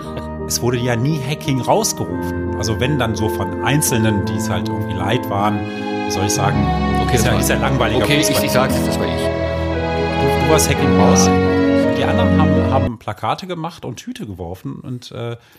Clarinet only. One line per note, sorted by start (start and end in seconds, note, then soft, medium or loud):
0.04 0.39 G4 soft
0.39 0.73 G4 soft
0.74 1.08 G4 soft
1.11 1.43 G4 soft
1.44 1.77 G4 soft
1.77 2.11 G4 soft
2.12 2.46 F4 soft
2.48 2.80 F4 soft
2.81 3.15 F4 soft
3.16 3.49 F4 medium
3.50 3.86 F4 soft
3.86 4.23 F4 soft
4.24 4.61 E4 medium
4.62 4.99 E4 soft
5.00 5.37 E4 soft
5.39 5.76 D#4 soft
5.77 6.14 D#4 soft
6.15 6.52 D#4 soft
7.63 8.00 F#4 medium
7.99 8.37 G#4 medium
8.35 8.69 D#5 medium
8.69 9.75 C#5 medium
9.74 10.08 B4 medium
10.09 10.44 C#5 medium
10.42 10.78 B4 medium
10.76 11.85 A#4 loud
11.83 12.87 D#5 medium